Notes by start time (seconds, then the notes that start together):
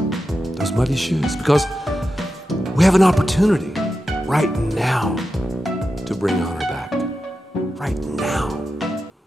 Already playing: D4 A4, impact
0.13 cross-stick, snare, shaker
0.29 E2, kick, closed hi-hat, shaker
0.44 closed hi-hat, shaker
0.60 E3 G3 B3 D4 E4 E5, closed hi-hat, shaker
0.76 E2, kick, shaker
0.92 closed hi-hat, shaker
1.08 shaker
1.23 E3 G3 B3 D4 G4 F#5, kick, cross-stick, snare, closed hi-hat
1.39 shaker
1.55 G5, kick, closed hi-hat, shaker
1.71 shaker
1.86 E3 G3 B3 D4 E4 D5, kick, closed hi-hat, shaker
2.02 kick, shaker
2.18 cross-stick, snare, closed hi-hat, shaker
2.34 shaker
2.49 B1 E3 G3 B3 D4 E4, closed hi-hat
2.66 high timbale, shaker
2.81 D2, kick, closed hi-hat, shaker
2.97 closed hi-hat, shaker
3.12 D3 F#3 A3 D4 F#4 D5, closed hi-hat, shaker
3.29 kick, shaker
3.45 closed hi-hat, shaker
3.60 shaker
3.76 D3 F#3 A3 D4 F#4 E5, cross-stick, snare, closed hi-hat
3.92 shaker
4.08 D2 F#5, kick, closed hi-hat, shaker
4.23 shaker
4.39 D3 F#3 A3 D4 F#4 D5, closed hi-hat, shaker
4.55 C#2, kick, shaker
4.71 closed hi-hat, shaker
4.87 shaker
5.02 D2 D3 F#3 A3 D4 E4, closed hi-hat
5.18 cross-stick, snare, shaker
5.34 B1, kick, closed hi-hat, shaker
5.50 shaker
5.65 F#3 B3 C#4 D4 F#4 E5, closed hi-hat, shaker
5.81 B1, kick, shaker
5.97 closed hi-hat, shaker
6.13 closed hi-hat, shaker
6.28 F#3 B3 C#4 D4 F#4 F#5, cross-stick, snare, closed hi-hat
6.45 shaker
6.60 F#5
6.91 F#3 B3 C#4 D4 E4 C#5
7.54 F#3 B3 C#4 D4 F#4
7.87 D2, kick, closed hi-hat, shaker
8.02 closed hi-hat, shaker
8.18 F#3 A3 D4 F#4 A4 D5, closed hi-hat, shaker
8.34 kick, shaker
8.50 closed hi-hat, shaker
8.66 shaker
8.81 F#3 A3 D4 F#4 B4 E5, cross-stick, snare, closed hi-hat
8.97 shaker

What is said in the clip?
Those muddy shoes. Because we have an opportunity right now to bring honor back. Right now.